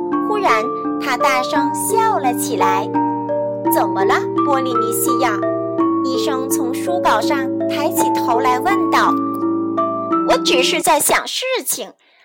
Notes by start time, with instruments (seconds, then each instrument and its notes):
Already playing: brass ensemble D2 A2 F3, celesta D4 F4 A5
0.12 celesta D4 C#6
0.49 celesta A4 D6
0.84 celesta D4
1.20 celesta D5 D6
1.55 brass ensemble A#2 G3 D4, celesta D4 A#5
1.90 celesta G4
2.24 celesta D4
2.59 celesta A#4 A5
2.94 celesta D4 A#5
3.29 celesta D5
3.65 brass ensemble G3 G4, celesta E4 A#5
4.00 celesta G4
4.36 celesta E4 D6
4.71 celesta A#4 E6
5.06 celesta E4 D6
5.42 celesta E5
5.78 brass ensemble A2 C#4, celesta E4 C#6
6.14 celesta A4
6.51 celesta E4
6.87 celesta C#5
7.23 celesta E4
7.60 celesta E5
7.97 celesta E4 A5
8.34 celesta A4
8.70 celesta E4 C#6
9.07 celesta C#4 D6
9.42 celesta E4
9.77 celesta E5 D6
10.11 brass ensemble F3 D4, celesta E4 E6
10.48 celesta F4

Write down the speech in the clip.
忽然，他大声笑了起来。怎么了，波利尼西亚？医生从书稿上抬起头来问道。“我只是在想事情。”